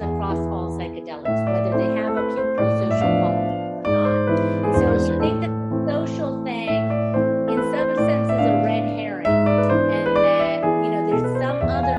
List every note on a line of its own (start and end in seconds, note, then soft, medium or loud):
0.00 0.28 E2 soft
0.00 1.02 G#4 medium
0.30 1.23 B3 soft
0.30 1.23 E4 soft
1.25 1.71 A2 soft
1.25 1.48 E5 medium
1.47 1.71 D5 medium
1.72 2.55 A3 soft
1.72 2.55 C4 soft
1.72 2.56 E4 soft
1.72 2.06 C5 medium
2.07 2.17 A4 medium
2.17 2.38 B4 medium
2.37 2.58 C5 medium
2.58 3.00 A2 medium
2.58 2.90 D5 medium
2.91 3.01 E5 medium
3.01 3.81 F3 soft
3.01 3.82 B3 soft
3.01 3.82 D4 medium
3.01 3.65 F5 medium
3.85 4.27 G#2 medium
3.85 4.05 D5 medium
4.05 4.28 C5 medium
4.27 4.70 E3 soft
4.27 4.70 B3 soft
4.27 4.70 E4 soft
4.27 4.62 B4 medium
4.63 4.74 G#4 medium
4.74 5.20 E2 soft
4.74 5.17 E3 soft
4.74 5.18 G#3 soft
4.74 5.18 D4 soft
4.74 5.09 C5 medium
5.10 5.21 B4 medium
5.20 5.69 A2 soft
5.20 6.45 A4 medium
5.70 6.64 E3 soft
5.70 6.65 A3 soft
5.70 6.65 C4 soft
6.67 7.12 A2 medium
6.67 6.90 E5 medium
6.90 7.13 D5 medium
7.14 7.95 E3 soft
7.14 7.95 A3 soft
7.14 7.96 C4 soft
7.14 7.48 C5 medium
7.48 7.58 A4 medium
7.57 7.78 B4 medium
7.78 7.98 C5 medium
7.97 8.39 A2 medium
7.97 8.28 D5 medium
8.29 8.40 E5 medium
8.38 9.21 D3 soft
8.38 9.21 B3 soft
8.38 9.21 D4 soft
8.38 9.04 F5 medium
9.25 9.68 G#2 medium
9.25 9.46 E5 loud
9.46 9.57 D5 medium
9.58 9.69 B4 medium
9.70 10.58 E3 soft
9.70 10.59 B3 soft
9.70 10.59 D4 soft
9.70 10.04 C5 medium
10.06 10.16 B4 medium
10.16 10.38 D5 medium
10.39 10.62 E5 medium
10.63 10.97 E3 soft
10.63 11.02 B3 soft
10.63 11.02 E4 soft
10.63 11.11 G#4 medium
11.11 11.46 B2 soft
11.11 11.23 A4 medium
11.24 11.36 B4 medium
11.35 11.47 C5 medium
11.49 11.60 D5 medium
11.61 11.93 E2 soft
11.61 11.72 E5 medium
11.74 11.84 F5 medium
11.83 11.94 G#5 medium